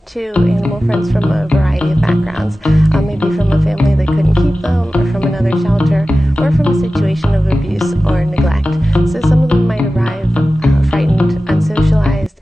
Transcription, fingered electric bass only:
0.37 A#1
0.81 A#2
1.10 A#1
1.52 C#2
1.97 A#1
2.26 muted fingered electric bass stroke
2.38 G#2
2.68 G#1
3.12 G#2
3.40 G#1
3.81 C#2
4.10 muted fingered electric bass stroke
4.25 G#1
4.54 muted fingered electric bass stroke
4.67 F2
4.96 A#1
5.40 A#2
5.69 A#1
6.10 C#2
6.38 muted fingered electric bass stroke
6.54 A#1
6.82 muted fingered electric bass stroke
6.95 G#2
7.24 G#1
7.68 G#2
7.95 G#1
8.38 C#2
8.82 G#1
9.10 muted fingered electric bass stroke
9.24 G#1
9.52 A#1
9.95 A#2
10.23 A#1
10.66 C#2
11.09 A#1
11.37 muted fingered electric bass stroke
11.50 G#2
11.79 G#1
12.22 G#2

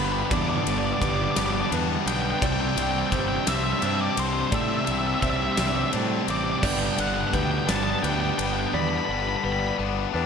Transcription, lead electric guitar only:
0.05 B4
0.12 B4
0.20 B4
0.25 B4
0.34 D5
0.42 D5
0.49 D5
0.56 D5
0.64 D5
0.72 D5
0.78 D5
0.85 D5
0.93 D5
1.01 D5
1.09 D5
1.16 D5
1.24 D5
1.32 D5
1.39 D5
1.46 D5
1.53 D5
1.61 D5
2.08 G5
2.15 G5
2.22 G5
2.30 G5
2.39 G5
2.46 G5
2.52 G5
2.61 G5
2.68 G5
2.75 G5
2.83 G5
2.91 G5
2.99 G5
3.07 G5
3.13 G5
3.20 G5
3.28 G5
3.36 G5
3.48 E5
3.56 E5
3.63 E5
3.72 E5
3.79 E5
3.86 E5
3.95 E5
4.01 D5
4.19 C5
4.27 C5
4.33 C5
4.41 C5
4.47 C5
4.54 E5
4.61 E5
4.69 E5
4.77 E5
4.85 E5
4.92 E5
4.99 E5
5.07 E5
5.14 E5
5.21 E5
5.30 E5
5.37 E5
5.44 E5
5.52 E5
5.59 E5
5.67 E5
5.76 E5
5.82 E5
6.30 D5
6.37 D5
6.44 D5
6.52 D5
6.59 D5
6.64 G5
6.71 G5
6.79 G5
6.86 G5
6.93 G5
7.00 F#5
7.08 F#5
7.14 F#5
7.21 F#5
7.28 F#5
7.35 G5
7.43 G5
7.51 G5
7.58 G5
7.70 A5
7.76 A5
7.83 A5
7.90 A5
7.99 A5
8.03 G5
8.13 G5
8.20 G5
8.30 G5
8.38 G5
8.46 G5
8.53 G5
8.60 G5
8.67 G5
8.74 B5
8.80 B5
8.89 B5
8.97 B5
9.05 B5
9.12 B5
9.20 B5
9.28 B5
9.36 B5
9.44 B5
9.52 B5
9.60 B5
9.67 B5

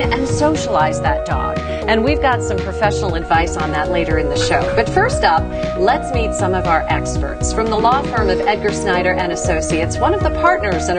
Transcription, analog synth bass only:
0.04 D#2
0.42 D#2
0.55 D#2
0.80 D#2
1.31 D#2
1.56 D#2
1.82 C#2
2.07 D#2
2.45 D#2
2.58 D#2
2.83 D#2
3.34 D#2
3.60 D#2
3.85 A#1
4.11 B1
4.49 B1
4.61 B1
4.87 B1
5.38 B1
5.63 B1
5.89 A#1
6.14 B1
6.52 B1
6.65 B1
6.90 B1
7.41 B1
7.67 B1
7.92 C#2
8.17 D#2
8.55 D#2
8.68 D#2
8.94 D#2
9.44 D#2
9.70 D#2
9.95 C#2
10.21 D#2
10.59 D#2
10.72 D#2

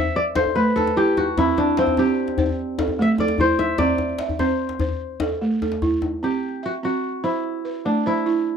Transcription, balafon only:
Already playing: C5
0.36 A4
0.56 A3
0.77 A4
0.96 E4
1.38 C4
1.78 E5
1.98 C4 C5
2.39 C5
2.79 A4
2.99 A3
3.20 A4
3.40 E4
3.79 C4
4.20 E5
4.40 C4 C5
4.80 C5
5.21 A4
5.42 A3
5.62 A4
5.82 E4
6.23 C4
6.63 E5
6.83 C4
7.24 C5
7.65 B4
7.85 A3
8.06 C5
8.26 E4

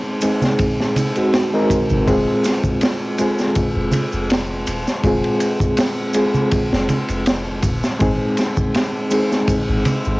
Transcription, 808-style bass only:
1.91 G#1
2.08 F1
3.76 F1
4.13 F1
4.68 D#1
5.04 F1
6.73 F1
7.10 F1
7.63 D#1
8.01 G#1
9.69 G#1
10.07 G#1

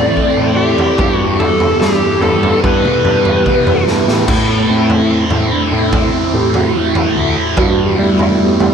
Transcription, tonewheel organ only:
Already playing: C4 E4 A4
0.99 B3 G4
4.69 A3 C4 E4
5.52 D4
5.73 E4
6.35 G4
6.56 F#4
6.77 E4
7.59 F#4
7.86 G4
8.00 A3 B3 E4
8.14 F#4
8.40 G4

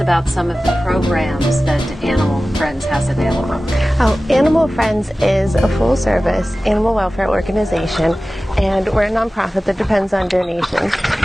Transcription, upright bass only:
Already playing: C2
0.25 A#1
0.64 A1
1.01 G1
1.39 C2
1.78 D2
2.16 G2
2.54 F2
2.91 C2
3.30 D2
3.67 C2
4.05 D2
4.43 G1
4.81 A1
5.18 C2
5.56 F1

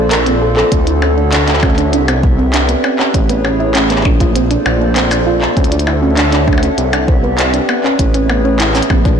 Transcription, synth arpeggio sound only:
0.11 A#4
0.26 C4
0.42 A4
0.57 A4
0.72 D4
0.87 E4
1.02 C#4
1.17 D4
1.33 D4
1.48 D4
1.63 C#4
1.78 D4
1.93 D4
2.08 C4
2.23 B3
2.39 C4
2.54 D4
2.69 B3
2.84 C#4
2.99 C#4
3.14 C#4
3.30 B3
3.45 C#4
3.60 E4
3.75 C#4
3.90 B3
4.05 D4
4.20 F4
4.36 C4
4.51 D4
4.66 D4
4.81 D4
4.96 C4
5.11 D4
5.26 F4
5.42 D4
5.57 C#4
5.72 D4
5.87 E4
6.02 C#4
6.17 D4
6.32 D4
6.48 D4
6.63 C#4
6.78 C4
6.93 D4
7.08 C4
7.23 B3
7.39 C4
7.54 D4
7.69 B3
7.84 C#4
7.99 C#4
8.14 C#4
8.29 B3
8.45 C#4
8.60 E4
8.75 C#4
8.90 C4
9.05 D4

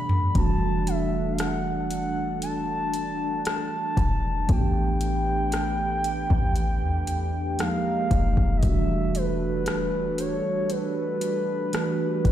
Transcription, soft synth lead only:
Already playing: B5
0.30 B5
0.37 A5
0.88 E5
1.32 F5
1.39 F#5
1.91 F#5
2.43 A5
3.46 A5
4.50 G5
7.60 F5
8.57 D#5
8.63 E5
9.15 B4
10.19 C#5
10.71 B4

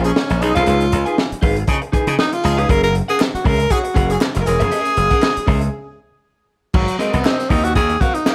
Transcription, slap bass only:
Already playing: A#1
0.30 A#1
0.42 B1
0.56 C2
0.67 C#2
0.93 C#2
1.32 muted slap bass stroke
1.43 G#1
1.68 C#3
1.94 muted slap bass stroke
2.07 C#3
2.45 C#2
2.70 F#1
3.35 muted slap bass stroke
3.46 C#2
3.96 F#1
4.36 F#1
4.47 E1
4.61 F1
4.97 F#1
5.37 muted slap bass stroke
5.48 C#2
6.74 G#1
7.14 C2
7.50 D#2
7.76 D#2

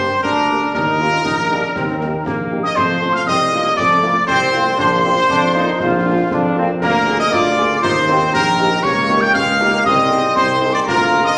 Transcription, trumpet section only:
Already playing: C5
0.23 A#4
0.75 A#4
2.65 D#5
2.76 C5
3.16 F5
3.27 D#5
3.77 D5
4.26 C5
4.79 C5
6.82 A#4
7.19 D#5
7.32 D5
7.82 C5
8.33 A#4
8.83 C#5
9.23 G5
9.34 F5
9.85 D#5
10.36 C5
10.74 D5
10.88 A#4
11.25 D#5

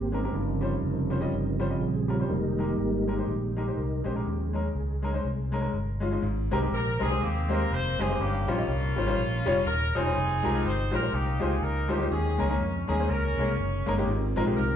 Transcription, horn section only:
6.74 A#4
7.02 G#4
7.22 A#3 C4 G4
7.52 A#4
7.73 C5
8.01 G#4
8.20 A#3 C#4 G4
8.48 A#3 C#4 F4
9.67 A#4
9.95 C4 D#4 G#4
10.65 C5
10.94 A#4
11.14 A#3 D#4 G4
11.41 G#4
11.63 A#4
11.91 G4
12.11 C#4 G#4
12.88 G#4
13.09 C#4 A#4
14.56 A#4

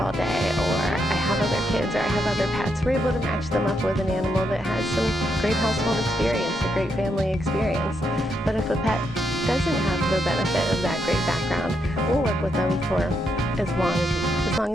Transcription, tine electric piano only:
0.13 C#3 G#3 C4
0.70 C#3 G#3 C4
1.26 C#3 G#3 C4
1.82 C#3 G#3 C4
2.37 C#3 G#3 C4
2.94 C#3 G#3 C4
3.51 C#3 G#3 C4
4.09 C#3 G#3 D#4
4.65 C#3 G#3 C4
5.20 C#3 G#3 C4
5.76 C#3 G#3 C4
6.33 C#3 G#3 A#3
6.89 C#3 G#3 C4
7.46 C#3 G#3 C4
8.02 C#3 G#3 C4
8.58 C#3 G#3 C4
9.15 C#3 G#3 C4
9.72 C#3 G#3 C#4
10.28 C#3 G#3 C4
10.84 C#3 G#3 C4
11.40 C#3 G#3 C4
11.97 C#3 G#3 C4
12.54 C#3 G#3 C#4 D#5
12.83 F5
13.10 C#3 G#3 C4 G#5
13.66 C#3 G#3 C4
14.23 C#3 G#3 C4

